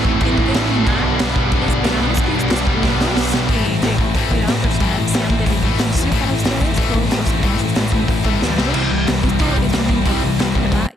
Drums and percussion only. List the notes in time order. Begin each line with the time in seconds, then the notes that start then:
0.05 kick
0.21 kick, crash
0.38 kick
0.54 snare, crash
0.87 kick, crash
1.19 snare, crash
1.36 kick
1.52 kick, crash
1.68 kick
1.84 snare, crash
2.17 kick, crash
2.50 snare, crash
2.67 kick
2.83 kick, snare
3.01 snare
3.17 snare
3.34 snare
3.49 kick, open hi-hat
3.82 snare, open hi-hat
3.98 kick
4.15 kick, open hi-hat
4.31 kick
4.47 snare, open hi-hat
4.64 kick
4.80 kick, open hi-hat
5.14 snare, open hi-hat
5.30 kick
5.46 kick, open hi-hat
5.63 kick
5.79 snare, open hi-hat
5.95 kick
6.12 kick, open hi-hat
6.45 snare, open hi-hat
6.61 kick
6.78 kick, open hi-hat
6.94 kick
7.11 snare, open hi-hat
7.27 kick
7.43 kick, open hi-hat
7.75 snare, open hi-hat
7.92 kick
8.08 kick, open hi-hat
8.25 kick
8.42 snare
8.58 snare
8.74 crash
9.07 snare, open hi-hat
9.23 kick
9.40 kick, open hi-hat
9.56 kick
9.73 snare, open hi-hat
9.89 kick
10.05 kick, open hi-hat
10.39 snare, open hi-hat
10.55 kick
10.72 kick, open hi-hat